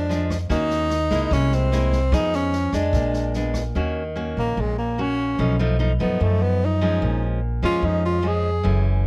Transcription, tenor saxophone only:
Already playing: D4
0.52 D#4
1.33 C#4
1.54 C4
2.14 D#4
2.35 C#4
2.75 D4
4.39 A#3
4.61 G#3
4.78 A#3
5.01 C#4
6.01 B3
6.22 A3
6.43 B3
6.65 D#4
7.65 F4
7.85 D#4
8.05 F4
8.27 G#4

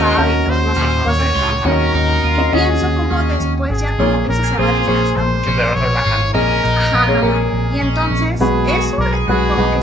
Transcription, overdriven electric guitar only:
Already playing: D#4
0.19 C#4
0.76 C#4
1.35 F4
1.65 C#4
1.94 D#4
2.23 F4
2.52 C#4
3.10 C#4
4.00 F4
4.44 G#4
4.58 F4
4.88 C#4
5.47 C#4
6.05 F4
6.34 C#4
6.64 D#4
6.93 F4
7.22 C#4
7.81 C#4
8.69 F#4
9.13 G#4
9.28 F#4
9.57 D#4

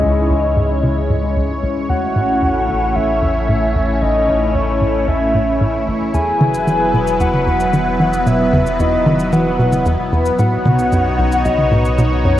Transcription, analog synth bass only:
0.03 C#2
0.30 C#2
0.56 G#2
0.83 C#3
1.10 G#2
1.36 C#2
1.63 C#2
1.89 E2
2.16 A2
2.42 E2
2.69 A1
2.96 A1
3.22 E2
3.49 A2
3.75 E2
4.02 A1
4.28 A1
4.55 E2
4.81 A2
5.08 E2
5.34 A2
5.61 A2
5.87 A1
6.14 E2
6.41 D#3
6.67 E3
6.94 B2
7.20 E2
7.47 E2
7.73 D#3
8.00 E3
8.26 B2
8.53 E2
8.79 E2
9.06 D#3
9.33 E3
9.59 B2
9.86 E2
10.12 E2
10.39 A2
10.65 B2
10.92 F#2
11.19 B1
11.45 B1
11.71 A2
11.98 B2
12.25 F#2

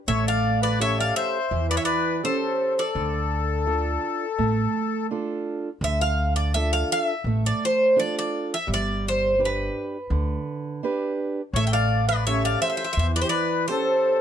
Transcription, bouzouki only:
0.08 E5
0.28 F5
0.63 D5
0.81 E5
1.00 F5
1.16 E5
1.71 D5
1.77 E5
1.85 D5
2.25 C5
2.79 D5
5.84 E5
6.01 F5
6.36 D5
6.54 E5
6.73 F5
6.92 F5
7.03 E5
7.46 D5
7.65 C5
8.00 D5
8.19 D5
8.54 E5
8.74 D5
9.08 C5
9.45 B4
11.56 E5
11.67 G5
11.73 F5
12.09 D5
12.27 E5
12.45 F5
12.62 E5
12.70 E5
12.77 E5
12.84 E5
12.93 E5
12.99 E5
13.16 D5
13.21 C5
13.29 D5
13.68 C5

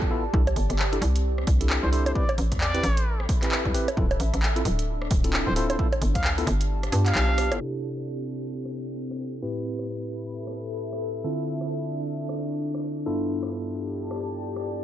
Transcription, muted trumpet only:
1.83 C5
1.92 C5
2.06 C5
2.15 D5
2.61 D5
5.47 C5
5.56 C5
5.70 C5
6.15 F5
7.06 F5

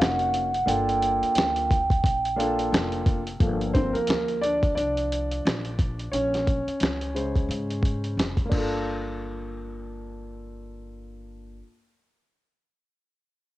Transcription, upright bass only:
0.00 F1
0.67 G1
1.22 muted upright bass stroke
1.36 D2
2.04 A#1
2.72 F1
3.40 G1
3.95 muted upright bass stroke
4.08 D2
4.77 C2
5.45 A#1
6.13 A#1
6.67 muted upright bass stroke
6.81 C#2
7.49 G#2
8.17 F1
8.52 G1

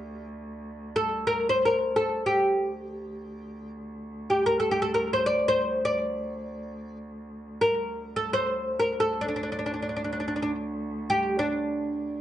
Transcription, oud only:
Already playing: G4
0.96 A4
1.27 A#4
1.49 C5
1.65 A#4
1.96 A4
2.26 G4
4.30 G4
4.46 A#4
4.60 A4
4.71 G4
4.82 A4
4.94 A#4
5.13 C5
5.26 D5
5.48 C5
5.85 D5
7.61 A#4
8.16 A4
8.33 C5
8.79 A#4
9.00 A4
9.21 D4
9.28 D4
9.36 D4
9.43 D4
9.52 D4
9.59 D4
9.66 D4
9.74 D4
9.82 D4
9.89 D4
9.96 D4
10.04 D4
10.13 D4
10.20 D4
10.28 D4
10.36 D4
10.42 D4
11.10 G4
11.39 D4

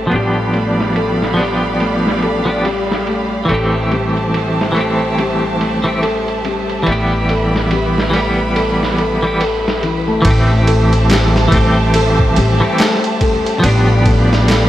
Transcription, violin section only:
Already playing: G4
0.11 D5 F5 B5
3.49 C5 E5 A5
6.87 B4 B5
10.24 G4 C5 E5 A5
13.63 D5 F5 B5

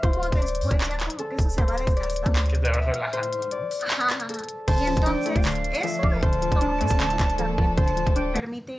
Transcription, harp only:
Already playing: A4 D5 F5
0.03 C5
0.42 D5
1.19 A4
1.58 C5
1.97 D5
2.75 E5
2.94 F5
3.13 C5
3.52 D5
4.29 A4
4.68 C5
5.06 D5
5.84 E5
6.03 F5
6.23 C5
6.61 D5
7.39 A4
7.77 C5
8.16 D5

